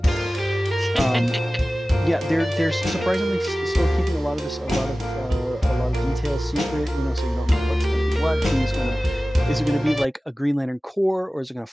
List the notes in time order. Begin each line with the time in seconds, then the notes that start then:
0.03 G2 F3 A#3 D4 F4 A4 A#4, kick, crash
0.09 F4
0.35 F4 A4 C5, ride
0.39 G4
0.65 F4 A4 A#4, ride
0.71 A#4
0.96 A#2 A#3 D4 F4 A4 A#4, snare, ride
1.01 F3 C5
1.28 G2 F3 A#3 D4 F4 A4 C5, ride
1.59 F4 A4 C5, kick, ride
1.89 G2 F3 A#3 D4 F4 A4 A#4, kick, ride
2.21 A#3 D4 F4 A4 A#4, ride
2.25 F3
2.40 D5
2.51 F4 A4 A#4, ride
2.71 C5
2.81 F2 F3 A#3 D4 F4 A4 C5, snare, ride
3.02 A#4
3.14 F4 A4 A#4, ride
3.44 F4 G4 A4 A#4, ride
3.75 D2 G2 F3 A#3 D4 F4 A4 C5, kick, ride
4.07 F4 A4 A#4, ride
4.38 F4 A4 C5, ride
4.68 A1 F3 A#3 D4 F4 A4 A#4, snare, ride
5.00 G2 F3 A#3 D4 F4 A4 A#4, ride
5.30 F4 A4 A#4, kick, ride
5.62 A#1 G2 F3 A#3 D4 F4 A4 C5, kick, ride
5.93 F3 A#3 D4 F4 A4 A#4, ride
6.25 F4 A4 A#4, ride
6.55 C2 F3 A#3 D4 F4 A4 A#4, snare, ride
6.86 F4 A4 A#4 F5, ride
7.17 F4 A4 C5 A#5, ride
7.49 D2 G2 F3 A#3 D4 F4 A4 A#4, kick, ride
7.53 F4
7.80 F4 A4 A#4, ride
7.85 G4
8.11 F4 A4 A#4, ride
8.16 A#4
8.42 G1 F3 A#3 D4 F4 A4 A#4 C5, snare, ride
8.72 G2 F3 A#3 F4 A4 A#4, ride
8.77 D4
9.04 F4 A4 A#4, kick, ride
9.35 A#1 G2 F3 A#3 D4 F4 A4 C5, kick, ride
9.65 D4 F4 A4 A#4, ride
9.70 F3 A#3
9.87 D5
9.97 F4 A4 A#4, ride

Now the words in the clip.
date. Um, yeah, they're they're surprisingly s- still keeping a lot of this, a lot of uh, a lot of details secret. You know, so you don't know what's going to be what, who's going to, is it going to be like a Green Lantern Corps, or is it going to